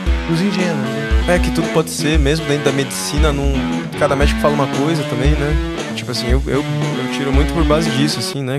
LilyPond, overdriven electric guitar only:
\new Staff \with { instrumentName = "Overdriven electric guitar" } { \clef bass \time 4/4 \key e \mixolydian \tempo 4 = 116 <e, e>8. <gis, gis>8. <a, a>8. <b, b>8. <a, a>16 e,8 <e, e>16 | r8 <a, a>8. <fis, fis>8. <a, a>16 e,8 <e, e>8 r16 <fis, fis>8 | <a, a>8. <cis cis'>8. <d d'>8. <e e'>8. <d d'>16 a,8 <a, a>16 | r8 <d d'>8. <b, b>8. <cis cis'>8 <d d'>16 <a, a>8. <fis fis'>8 | }